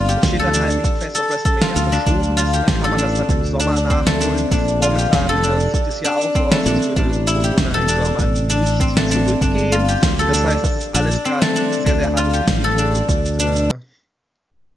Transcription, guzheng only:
Already playing: A3 C4 D4 F4 A4
0.09 G4
0.39 A4
0.54 D4
1.15 A4
1.45 A4
1.62 F4
1.76 F4
1.92 D4
2.06 D4
2.37 F4
2.53 G4
2.84 A4
2.98 D4
3.60 D4
3.90 C4
4.06 A3
4.21 D4
4.51 D4
4.82 F4
4.98 G4
5.29 A4
5.43 D4
6.04 D4
6.35 C4
6.52 A3
6.66 D4
6.96 D4
7.27 E4
7.44 G4
7.74 A4
7.88 D4
8.50 D4
8.81 C4
8.97 A3
9.11 D4
9.42 D4
9.72 F4
9.88 G4
10.19 A4
10.33 D4
10.94 D4
11.25 C4
11.42 A3
11.56 D4
11.86 D4
12.17 F4
12.33 G4
12.64 A4
12.78 D4
13.40 D4

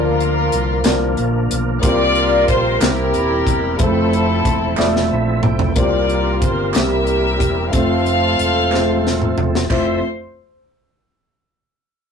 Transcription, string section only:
Already playing: F4 A#4
1.83 F4 A#4 D5
2.51 C5
2.83 E4 G4 A#4
3.80 C4 E4 A4
5.77 F4 A#4 D5
6.42 C5
6.73 G4 A#4 E5
7.71 A4 C5 F5
9.71 C5

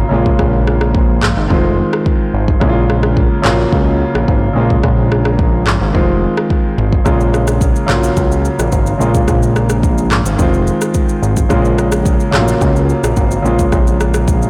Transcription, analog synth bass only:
0.11 A#1
0.39 A#1
1.37 G#1
1.50 F1
2.34 G#1
2.61 A#1
3.45 A#1
3.73 C#2
4.15 A#1
4.28 G#1
4.56 A#1
4.84 A#1
5.81 G#1
5.95 F1
6.78 G#1
7.06 A#1
7.89 A#1
8.17 C#2
8.59 A#1
8.72 G#1
9.00 A#1
9.28 A#1
10.26 G#1
10.39 F1
11.22 G#1
11.50 A#1
12.34 A#1
12.61 C#2
13.04 A#1
13.17 G#1
13.45 A#1
13.72 A#1

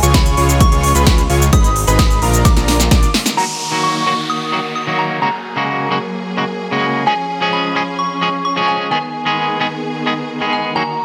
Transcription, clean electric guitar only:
3.37 D#3 F#3 A#3 F#4
3.71 D#3 F#3 A#3 F#4
4.06 D#3 F#3 A#3 F#4
4.52 D#3 F#3 A#3 F#4
4.87 D#3 F#3 A#3 F#4
5.21 C#3 G#3 A#3 F#4
5.56 C#3 G#3 A#3 F#4
5.90 C#3 G#3 A#3 F#4
6.37 C#3 G#3 A#3 F#4
6.71 C#3 G#3 A#3 F#4
7.06 F3 G#3 C#4 G#4
7.41 F3 G#3 C#4 G#4
7.75 F3 G#3 C#4 G#4
8.21 F3 G#3 C#4 G#4
8.56 F3 G#3 C#4 G#4
8.91 D#3 G#3 B3 G#4
9.25 D#3 G#3 B3 G#4
9.60 D#3 G#3 B3 G#4
10.06 D#3 G#3 B3 G#4
10.40 D#3 G#3 B3 G#4
10.75 D#3 F#3 A#3 F#4

